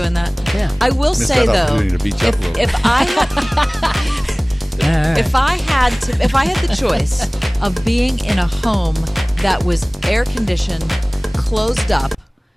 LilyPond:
<<
  \new Staff \with { instrumentName = "Analog synth bass" } { \clef bass \time 4/4 \key aes \lydian \tempo 4 = 138 r16 g,,16 g,,16 aes,,16 r16 g,,16 g,,16 g,,16 r16 g,,16 g,,16 g,,16 r16 g,,16 g,,16 g,,16 | r16 g,,16 g,,16 aes,,16 r16 g,,16 g,,16 g,,16 r16 g,,16 g,,16 g,,16 r16 g,,16 g,,16 g,,16 | r16 g,,16 g,,16 aes,,16 r16 g,,16 g,,16 g,,16 r16 g,,16 g,,16 g,,16 r16 g,,16 g,,16 g,,16 | r16 g,,16 g,,16 aes,,16 r16 g,,16 g,,16 g,,16 r16 g,,16 g,,16 g,,16 r16 g,,16 g,,16 g,,16 |
r16 g,,16 g,,16 aes,,16 r16 g,,16 g,,16 g,,16 r16 g,,16 g,,16 g,,16 r16 g,,16 g,,16 g,,16 | r16 g,,16 g,,16 aes,,16 r16 g,,16 g,,16 g,,16 r16 g,,16 g,,16 g,,16 r16 g,,16 g,,16 g,,16 | r16 g,,16 g,,16 aes,,16 r16 g,,16 g,,16 g,,16 r16 g,,16 g,,16 g,,16 r16 g,,16 g,,16 g,,16 | }
  \new DrumStaff \with { instrumentName = "Drums" } \drummode { \time 4/4 <hh bd>16 <hh sn>16 <hh hho>16 <hh sn>16 <hc hh bd sn>16 <hh sn>16 <hh hho>16 <hh ss>16 <hh bd>16 hh16 <hh hho>16 hh16 <hc hh bd sn>16 hh16 <hh hho>16 <hh ss>16 | <hh bd>16 hh16 <hh hho>16 <hh sn>16 <hc hh bd sn>16 <hh ss>16 <hc hh hho>16 <hh ss>16 <hh bd>16 hh16 <hh hho bd>16 hh16 <hc hh sn>16 <hh sn>16 hho16 <hh sn>16 | <hh bd cymr>16 <hh cymr sn>16 <hh hho cymr>16 <hh cymr sn>16 <hc hh bd cymr sn>16 <hh cymr sn>16 <hh hho cymr>16 <hh cymr ss>16 <hh bd cymr>16 <hh cymr>16 <hh hho cymr>16 <hh cymr>16 <hc hh bd cymr sn>16 <hh cymr>16 <hh hho cymr>16 <hh cymr ss>16 | <hh bd cymr>16 <hh cymr>16 <hh hho cymr>16 <hh cymr sn>16 <hc hh bd cymr sn>16 <hh cymr>16 <hc hh hho cymr>16 <hh cymr ss>16 <hh bd cymr>16 <hh cymr>16 <hh hho bd cymr>16 <hh cymr>16 <hc hh bd cymr sn>16 <hh cymr>16 <hho cymr>16 <hh cymr ss>16 |
<hh bd cymr>16 <hh cymr sn>16 <hh hho cymr>16 <hh cymr sn>16 <hc hh bd cymr sn>16 <hh cymr sn>16 <hh hho cymr>16 <hh cymr ss>16 <hh bd cymr>16 <hh cymr>16 <hh hho cymr>16 <hh cymr>16 <hc hh bd cymr sn>16 <hh cymr>16 <hh hho cymr>16 <hh cymr ss>16 | <hh bd cymr>16 <hh cymr>16 <hh hho cymr>16 <hh cymr sn>16 <hc hh bd cymr sn>16 <hh cymr>16 <hc hh hho cymr>16 <hh cymr ss>16 <hh bd cymr>16 <hh cymr>16 <hh hho bd cymr>16 <hh cymr>16 <hc hh bd cymr sn>16 <hh cymr>16 <hho cymr>16 <hh cymr ss>16 | <hh bd cymr>16 <hh cymr sn>16 <hh hho cymr>16 <hh cymr sn>16 <hc hh bd cymr sn>16 <hh cymr sn>16 <hh hho cymr>16 <hh cymr ss>16 <hh bd cymr>16 <hh cymr>16 <hh hho cymr>16 <hh cymr>16 <hc hh bd cymr sn>16 <hh cymr>16 <hh hho cymr>16 <hh cymr ss>16 | }
>>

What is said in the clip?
doing that. Yeah. I will Missed say that though, to beat you up if, a little if bit. I had, All right. if I had to, if I had the choice of being in a home that was air conditioned, closed up,